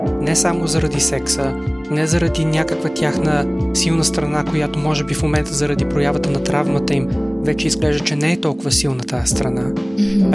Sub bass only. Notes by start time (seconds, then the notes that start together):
0.07 G1
0.78 C2
1.67 F1
2.27 G1
3.16 B1
3.60 B1
4.32 G#1
5.20 A1
5.80 B1
6.25 A1
6.69 G1
6.97 G#1
7.12 A1
9.32 G1
10.22 A1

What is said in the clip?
не само заради секса, не заради някаква тяхна силна страна, която може би в момента заради проявата на травмата им вече изглежда, че не е толкова силна тази страна, Mm-hmm.